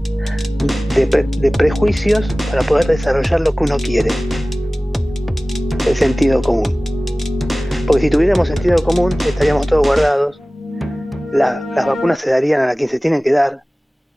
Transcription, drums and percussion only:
0.05 closed hi-hat
0.26 closed hi-hat
0.39 closed hi-hat
0.41 closed hi-hat
0.45 closed hi-hat
0.60 closed hi-hat, high conga
0.69 snare, closed hi-hat
0.90 snare, closed hi-hat, high conga
1.12 closed hi-hat
1.33 closed hi-hat
1.54 kick, closed hi-hat
1.76 closed hi-hat
1.88 kick
1.97 closed hi-hat
2.09 closed hi-hat
2.11 closed hi-hat
2.15 closed hi-hat
2.29 closed hi-hat, high conga
2.39 snare, closed hi-hat
2.60 snare, closed hi-hat, high conga, low conga
2.82 closed hi-hat
3.03 closed hi-hat
3.24 kick, closed hi-hat
3.46 closed hi-hat
3.67 closed hi-hat
3.79 closed hi-hat
3.81 closed hi-hat
3.85 closed hi-hat
4.00 closed hi-hat, high conga
4.10 snare, closed hi-hat
4.31 snare, closed hi-hat, high conga
4.52 closed hi-hat
4.73 closed hi-hat
4.95 kick, closed hi-hat
5.16 closed hi-hat
5.28 kick
5.37 closed hi-hat
5.49 closed hi-hat
5.51 closed hi-hat
5.55 closed hi-hat
5.71 closed hi-hat, high conga
5.80 snare, closed hi-hat
6.00 snare, closed hi-hat, high conga, low conga
6.22 closed hi-hat
6.44 closed hi-hat
6.65 kick, closed hi-hat
6.86 closed hi-hat
7.07 closed hi-hat
7.19 closed hi-hat
7.22 closed hi-hat
7.26 closed hi-hat
7.41 closed hi-hat, high conga
7.50 snare, closed hi-hat
7.71 snare, closed hi-hat, high conga
7.92 closed hi-hat
8.14 closed hi-hat
8.35 kick, closed hi-hat
8.56 closed hi-hat, low conga
8.68 kick
8.78 closed hi-hat
8.90 closed hi-hat
8.92 closed hi-hat
8.96 closed hi-hat
9.11 closed hi-hat, high conga
9.20 snare, closed hi-hat
9.41 snare, closed hi-hat, high conga, low conga
9.63 closed hi-hat
9.84 snare, closed hi-hat
9.96 snare
10.81 high conga
11.12 high conga

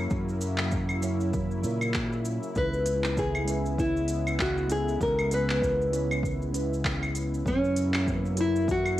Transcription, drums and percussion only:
0.10 kick, cabasa
0.29 cabasa
0.41 cabasa
0.58 clap, cabasa
0.71 kick, cabasa
0.89 cabasa, claves
1.02 cabasa
1.20 cabasa
1.33 kick, cabasa
1.51 cabasa
1.64 cabasa
1.81 cabasa, claves
1.94 kick, clap, cabasa
2.13 cabasa
2.25 cabasa
2.43 cabasa
2.55 kick, cabasa
2.73 cabasa
2.86 closed hi-hat, cabasa
3.04 clap, cabasa
3.17 kick, cabasa
3.35 cabasa, claves
3.48 closed hi-hat, cabasa
3.66 cabasa
3.78 kick, cabasa
3.96 cabasa
4.08 closed hi-hat, cabasa
4.27 cabasa, claves
4.39 kick, clap, cabasa
4.58 cabasa
4.69 closed hi-hat, cabasa
4.88 cabasa
5.01 kick, cabasa
5.19 cabasa, claves
5.31 closed hi-hat, cabasa
5.50 clap, cabasa
5.62 kick, cabasa
5.82 cabasa
5.93 closed hi-hat, cabasa
6.11 cabasa, claves
6.23 kick, cabasa
6.42 cabasa
6.54 closed hi-hat, cabasa
6.73 cabasa
6.84 kick, clap, cabasa
7.03 cabasa, claves
7.15 closed hi-hat, cabasa
7.34 cabasa
7.46 kick, cabasa
7.64 cabasa
7.76 closed hi-hat, cabasa
7.94 clap, cabasa, claves
8.07 kick, cabasa
8.25 cabasa
8.37 closed hi-hat, cabasa
8.56 cabasa
8.68 kick, cabasa
8.86 cabasa, claves

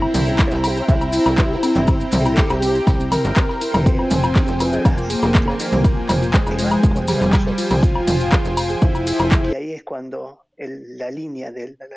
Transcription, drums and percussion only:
0.02 low woodblock
0.14 mid tom, open hi-hat, ride, maracas
0.27 maracas
0.38 kick, snare, clap, ride, low woodblock, maracas
0.51 snare, maracas
0.64 open hi-hat, ride, low woodblock, maracas
0.77 maracas
0.89 kick, ride, maracas
1.01 ride, low woodblock, maracas
1.13 open hi-hat, ride, maracas
1.26 snare, low woodblock, maracas
1.38 kick, snare, clap, ride, maracas
1.52 snare
1.63 open hi-hat, ride, low woodblock, maracas
1.75 mid tom, maracas
1.87 kick, ride, low woodblock, maracas
2.01 maracas
2.12 clap, mid tom, open hi-hat, ride, maracas
2.25 ride, low woodblock, maracas
2.36 kick, snare, clap, ride, maracas
2.50 snare, low woodblock, maracas
2.62 open hi-hat, ride, maracas
2.75 maracas
2.87 kick, snare, ride, low woodblock, maracas
3.00 maracas
3.12 snare, mid tom, open hi-hat, ride, low woodblock, maracas
3.24 snare, maracas
3.36 kick, snare, clap, ride, maracas
3.49 snare, low woodblock
3.61 open hi-hat, ride, maracas
3.74 mid tom, open hi-hat, low woodblock, maracas
3.86 kick, ride, maracas
3.99 low woodblock
4.11 mid tom, open hi-hat, ride, maracas
4.23 low woodblock, maracas
4.36 kick, snare, clap, ride, maracas
4.48 snare, maracas
4.60 open hi-hat, ride, low woodblock, maracas
4.73 maracas
4.85 kick, ride, low woodblock, maracas
4.98 ride, maracas
5.10 open hi-hat, ride, maracas
5.22 snare, low woodblock, maracas
5.35 kick, snare, clap, ride, maracas
5.48 snare, low woodblock
5.60 open hi-hat, ride, maracas
5.72 mid tom, maracas
5.84 kick, ride, low woodblock, maracas
6.09 clap, mid tom, open hi-hat, ride, low woodblock, maracas
6.22 ride, maracas
6.34 kick, snare, clap, ride, maracas
6.46 snare, low woodblock, maracas
6.59 open hi-hat, ride, maracas
6.71 low woodblock, maracas
6.83 kick, ride, maracas
6.96 maracas
7.08 mid tom, open hi-hat, ride, low woodblock, maracas
7.21 snare, maracas
7.33 kick, snare, clap, ride, low woodblock, maracas
7.46 snare
7.58 open hi-hat, ride, maracas
7.71 mid tom, open hi-hat, low woodblock, maracas
7.83 kick, ride, maracas
7.96 low woodblock
8.07 mid tom, open hi-hat, ride, maracas
8.21 maracas
8.32 kick, snare, clap, ride, low woodblock, maracas
8.45 snare, maracas
8.57 open hi-hat, ride, low woodblock, maracas
8.70 maracas
8.82 kick, ride, maracas
8.95 ride, low woodblock, maracas
9.07 open hi-hat, ride, maracas
9.19 low woodblock, maracas
9.32 kick, clap, ride, maracas
9.44 ride

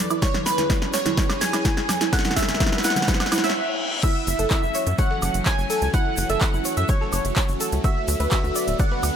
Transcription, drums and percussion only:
0.09 closed hi-hat, high woodblock, shaker
0.22 kick, snare, closed hi-hat, shaker
0.34 snare, high conga, low conga
0.46 snare, closed hi-hat, open hi-hat, shaker
0.58 snare, closed hi-hat, low conga, shaker
0.70 kick, snare, closed hi-hat, high conga, shaker
0.82 snare
0.93 snare, closed hi-hat, open hi-hat, shaker
1.06 snare, closed hi-hat, high conga, low conga, shaker
1.17 kick, snare, closed hi-hat, shaker
1.30 snare, high woodblock, shaker
1.41 snare, closed hi-hat, open hi-hat, high conga, shaker
1.53 snare, closed hi-hat, high woodblock, shaker
1.65 kick, snare, closed hi-hat, shaker
1.77 snare
1.89 snare, closed hi-hat, open hi-hat, high conga, high woodblock, shaker
2.01 snare, closed hi-hat, shaker
2.13 kick, snare, closed hi-hat, shaker
2.19 snare
2.24 snare, closed hi-hat, high conga, low conga, shaker
2.31 snare
2.36 kick, snare, closed hi-hat, open hi-hat, shaker
2.42 snare
2.48 snare, closed hi-hat, low conga, shaker
2.54 snare
2.60 kick, snare, closed hi-hat, high conga, shaker
2.66 snare
2.72 snare
2.78 snare
2.83 snare, closed hi-hat, open hi-hat, shaker
2.90 snare
2.96 snare, closed hi-hat, high conga, low conga, shaker
3.02 snare
3.08 kick, snare, closed hi-hat, shaker
3.14 snare
3.20 snare, high woodblock, shaker
3.26 snare
3.32 snare, closed hi-hat, open hi-hat, high conga, high woodblock, shaker
3.38 snare
3.44 snare, open hi-hat, shaker
3.50 snare
4.03 kick, closed hi-hat, crash, shaker
4.27 closed hi-hat, open hi-hat, shaker
4.39 closed hi-hat, shaker
4.50 kick, snare, clap, closed hi-hat, shaker
4.63 shaker
4.75 closed hi-hat, open hi-hat, shaker
4.87 closed hi-hat, shaker
4.98 kick, closed hi-hat, shaker
5.11 snare
5.22 closed hi-hat, open hi-hat, high woodblock, shaker
5.34 closed hi-hat, shaker
5.46 kick, snare, clap, closed hi-hat, shaker
5.58 snare, shaker
5.70 open hi-hat, shaker
5.82 closed hi-hat, shaker
5.94 kick, closed hi-hat, shaker
6.17 closed hi-hat, open hi-hat, shaker
6.29 snare, closed hi-hat, shaker
6.41 kick, snare, clap, closed hi-hat, shaker
6.54 shaker
6.65 closed hi-hat, open hi-hat, shaker
6.77 closed hi-hat, shaker
6.89 kick, closed hi-hat, shaker
7.01 snare
7.13 closed hi-hat, open hi-hat, high woodblock, shaker
7.25 closed hi-hat, shaker
7.36 kick, snare, clap, closed hi-hat, shaker
7.49 closed hi-hat, shaker
7.60 closed hi-hat, open hi-hat, shaker
7.72 closed hi-hat, shaker
7.84 kick, closed hi-hat, shaker
8.08 closed hi-hat, open hi-hat, shaker
8.20 closed hi-hat, shaker
8.31 kick, snare, clap, closed hi-hat, shaker
8.44 shaker
8.55 closed hi-hat, open hi-hat, shaker
8.68 closed hi-hat, shaker
8.79 kick, closed hi-hat, shaker
8.91 snare
9.03 closed hi-hat, open hi-hat, high woodblock, shaker

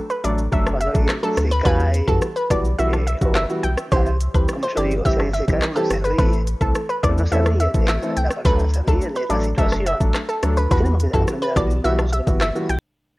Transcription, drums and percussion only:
0.10 shaker
0.24 closed hi-hat, cabasa, high woodblock, shaker
0.38 shaker
0.52 kick, shaker
0.67 cross-stick, high woodblock, shaker
0.81 closed hi-hat, cabasa, shaker
0.95 kick, shaker
1.09 cross-stick, clap, high woodblock, shaker
1.23 shaker
1.37 cross-stick, closed hi-hat, cabasa, shaker
1.51 shaker
1.66 kick, high woodblock, shaker
1.80 shaker
1.94 closed hi-hat, cabasa, shaker
2.08 kick, high woodblock, shaker
2.22 cross-stick, shaker
2.36 shaker
2.50 kick, cross-stick, closed hi-hat, cabasa, high woodblock, shaker
2.65 shaker
2.79 shaker
2.93 cross-stick, high woodblock, shaker
3.07 closed hi-hat, cabasa, shaker
3.21 kick, shaker
3.35 cross-stick, clap, high woodblock, shaker
3.50 shaker
3.64 closed hi-hat, cabasa, shaker
3.77 cross-stick, shaker
3.92 kick, high woodblock, shaker
4.06 shaker
4.20 closed hi-hat, cabasa, shaker
4.34 kick, high woodblock, shaker
4.48 cross-stick, shaker
4.63 shaker
4.77 closed hi-hat, cabasa, high woodblock, shaker
4.91 shaker
5.05 kick, shaker
5.20 cross-stick, high woodblock, shaker
5.34 closed hi-hat, cabasa, shaker
5.48 kick, shaker
5.62 cross-stick, clap, high woodblock, shaker
5.77 shaker
5.90 cross-stick, closed hi-hat, cabasa, shaker
6.05 shaker
6.19 kick, high woodblock, shaker
6.33 shaker
6.47 closed hi-hat, cabasa, shaker
6.61 kick, high woodblock, shaker
6.75 cross-stick, shaker
6.89 shaker
7.03 kick, cross-stick, closed hi-hat, cabasa, high woodblock, shaker
7.18 shaker
7.32 shaker
7.46 cross-stick, high woodblock, shaker
7.60 closed hi-hat, cabasa, shaker
7.74 kick, shaker
7.88 cross-stick, clap, high woodblock, shaker
8.02 shaker
8.17 closed hi-hat, cabasa, shaker
8.30 cross-stick, shaker
8.45 kick, high woodblock, shaker
8.59 shaker
8.73 closed hi-hat, cabasa, shaker
8.87 kick, high woodblock, shaker
9.01 shaker
9.15 shaker
9.30 closed hi-hat, cabasa, high woodblock, shaker
9.44 shaker
9.58 kick, shaker
9.72 cross-stick, high woodblock, shaker
9.86 closed hi-hat, cabasa, shaker
10.01 kick, shaker
10.14 cross-stick, clap, high woodblock, shaker
10.29 shaker
10.43 cross-stick, closed hi-hat, cabasa, shaker
10.57 shaker
10.71 kick, high woodblock, shaker
10.86 shaker
11.00 closed hi-hat, cabasa, shaker
11.14 kick, high woodblock, shaker
11.28 cross-stick, shaker
11.42 shaker
11.56 kick, cross-stick, closed hi-hat, cabasa, high woodblock, shaker
11.71 shaker
11.85 shaker
11.99 cross-stick, high woodblock, shaker
12.13 closed hi-hat, cabasa, shaker
12.27 kick, shaker
12.41 cross-stick, clap, high woodblock, shaker
12.56 shaker
12.69 closed hi-hat, cabasa, shaker

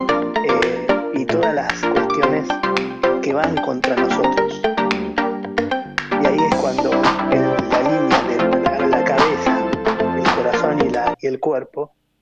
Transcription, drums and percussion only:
0.62 finger snap
1.29 finger snap
1.70 finger snap
2.77 finger snap
3.44 finger snap
3.84 finger snap
4.91 finger snap
5.58 finger snap
5.98 finger snap
6.52 kick, crash
7.05 kick, snare, clap
7.59 kick
7.72 clap
8.12 kick, snare, clap
8.66 kick
9.19 kick, snare, clap
9.73 kick
9.86 clap
10.26 kick, snare, clap
10.80 kick
10.94 closed hi-hat

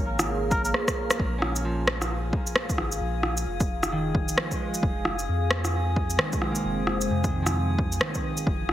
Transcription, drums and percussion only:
0.19 cross-stick, shaker
0.51 kick, shaker
0.65 shaker
0.74 cross-stick
0.88 kick, cross-stick, shaker
1.10 cross-stick, shaker
1.19 kick
1.42 cross-stick
1.56 shaker
1.87 cross-stick
2.02 cross-stick, shaker
2.33 kick
2.47 shaker
2.56 cross-stick
2.69 kick, shaker
2.78 cross-stick
2.92 shaker
3.23 cross-stick
3.37 shaker
3.60 kick, shaker
3.83 cross-stick, shaker
4.15 kick
4.28 shaker
4.38 cross-stick
4.51 kick, shaker
4.74 shaker
4.83 kick
5.05 cross-stick
5.19 shaker
5.51 cross-stick
5.65 cross-stick, shaker
5.96 kick
6.10 shaker
6.19 cross-stick
6.32 kick, shaker
6.42 cross-stick
6.55 shaker
6.87 cross-stick
7.01 shaker
7.24 kick, shaker
7.46 cross-stick, shaker
7.79 kick
7.92 shaker
8.01 cross-stick
8.14 kick, shaker
8.37 shaker
8.47 kick
8.69 cross-stick

